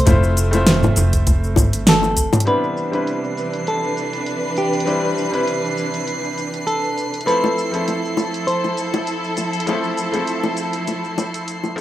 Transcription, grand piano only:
Already playing: A3 C4 E4 F4 A4
0.06 A3 C4 E4 F4 C5
0.51 A3 C4 E4 F4 C5
2.45 G3 B3 C4 D4 E4
2.91 G3 C4 D4 E4 B4
4.86 G3 C4 D4 E4 B4
5.31 G3 C4 D4 E4
5.35 B4
7.26 F3 A3 C4 E4 A4
7.71 F3 A3 C4 E4 A4
9.67 F3 A3 C4 E4 A4
10.12 F3 A3 C4 E4 A4
11.76 F3 A3 C4 E4

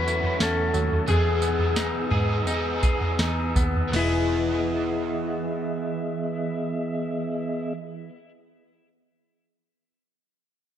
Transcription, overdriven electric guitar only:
Already playing: A3 C#4 F#4
1.07 E3 B3 D#4 G#4
2.10 B3 D#4 G#4
2.47 B3 D#4 G#4
3.88 E3
3.96 B3
4.08 G#4

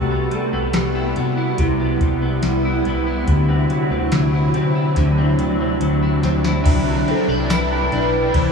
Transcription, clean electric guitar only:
Already playing: C3 B4
0.11 B3
0.31 G3
0.53 B3
0.74 G3
0.95 E4
1.16 B3
1.37 E4
1.59 C3
1.80 B3
2.01 G3
2.22 B3
2.43 G3
2.65 E4
2.86 B3
3.07 E4
3.28 D3
3.49 C4
3.70 F#3
3.91 C4
4.12 F#3
4.33 E4
4.54 C4
4.75 E4
4.97 D3
5.18 C4
5.39 F#3
5.60 C4
5.82 F#3
6.03 E4
6.24 C4
6.45 E4
7.08 C4
7.29 D4
7.50 E4
7.93 D4
8.35 E3

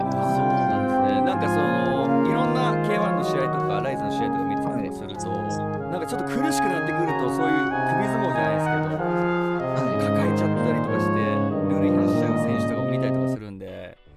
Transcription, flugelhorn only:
0.03 E4
0.35 F4
0.99 G4
1.31 F4
1.94 F4
3.22 F#4
3.85 G#4
5.14 G#4
5.79 G#4
7.07 F#4
7.71 D#4
8.98 G#4

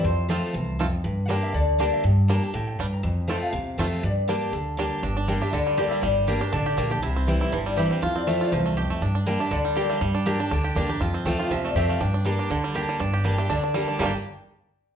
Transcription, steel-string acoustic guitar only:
0.04 F2
0.29 F3 A3 C4 F4
0.54 E2
0.79 F2
1.04 G2
1.28 G3 A#3 D4 G4
1.54 D3
1.79 G3 A#3 D4 G4
2.04 G2
2.28 G3 A#3 D4 G4
2.42 D4 G4
2.54 A2
2.79 G2
3.03 F2
3.27 F3 A3 C4 F4
3.53 C3
3.78 F3 A3 C4 F4
4.03 G2
4.28 G3 A#3 D4 G4
4.53 D3
4.77 G3 A#3 D4 G4
5.03 G2
5.28 G3 A#3 D4 G4
5.41 D4 G4
5.53 D3
5.78 G3 A#3 D4 G4
6.03 G2
6.27 G3 A#3 D4 G4
6.41 D4 G4
6.53 D3
6.77 G3 A#3 D4 G4
6.90 D4 G4
7.03 C3
7.27 E3 G3 C4 E4
7.52 G2
7.77 E3 G3 C4 E4
7.90 C4 E4
8.02 F2
8.27 F3 A3 C4 F4
8.52 E2
8.77 F2
9.02 G2
9.26 G3 A#3 D4 G4
9.39 D4 G4
9.51 D3
9.76 G3 A#3 D4 G4
10.01 G2
10.26 G3 A#3 D4 G4
10.39 D4 G4
10.51 D3
10.75 G3 A#3 D4 G4
10.89 D4 G4
11.01 F2
11.25 F3 A3 C4 F4
11.51 C3
11.76 F3 A3 C4 F4
12.01 G2
12.25 G3 A#3 D4 G4
12.50 D3
12.74 G3 A#3 D4 G4
13.00 G2
13.24 G3 A#3 D4 G4
13.38 D4 G4
13.50 D3
13.74 G3 A#3 D4 G4
13.99 G2 D3 G3 A#3 D4 G4

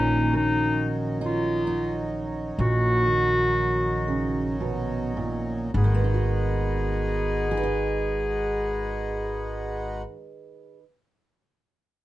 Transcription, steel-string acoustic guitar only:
Already playing: A#2 D#3 C#4 D#4 F#4
0.34 D#3
1.21 D#4
1.67 D#4
2.59 A#2
3.06 D#3
4.08 C#3
4.60 B2
5.17 A#2
5.74 G#2
5.84 D#3
5.94 B3
6.04 D#4
6.14 F#4
7.51 G#4
7.57 B4
7.63 D#5

